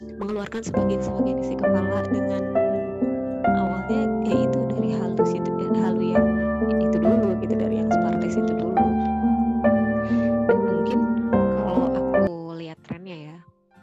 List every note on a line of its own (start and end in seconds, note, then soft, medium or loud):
0.00 0.70 D2 soft
0.00 0.71 F3 soft
0.00 0.72 A3 soft
0.00 0.72 D4 soft
0.74 3.41 C2 soft
0.74 1.66 C5 medium
1.19 1.93 C4 soft
1.63 2.39 G2 soft
1.63 2.55 D5 medium
2.11 2.83 C4 soft
2.55 3.27 G3 soft
2.55 3.45 E5 medium
3.01 3.45 C4 soft
3.44 6.13 C2 soft
3.44 4.33 F5 medium
3.89 4.60 A3 soft
4.32 5.04 C3 soft
4.32 5.21 C5 medium
4.77 5.50 A3 soft
5.19 5.97 F3 soft
5.19 6.15 A4 medium
5.70 6.17 A3 soft
6.15 8.75 D2 soft
6.15 7.04 D5 medium
6.61 7.31 A3 soft
7.05 7.76 A2 soft
7.05 7.92 E5 medium
7.49 8.19 A3 soft
7.91 8.62 F3 soft
7.91 8.79 F5 medium
8.36 8.80 A3 soft
8.77 11.31 D2 soft
8.77 9.65 G5 medium
9.22 9.91 A#3 soft
9.64 10.35 A2 soft
9.64 10.51 D5 medium
10.09 10.77 A#3 soft
10.49 11.18 G3 soft
10.49 11.34 A#4 medium
10.93 11.35 A#3 soft
11.33 12.27 C2 soft
11.33 12.18 C5 medium
11.77 12.27 C4 soft
12.14 12.27 G2 soft
12.14 12.27 D5 medium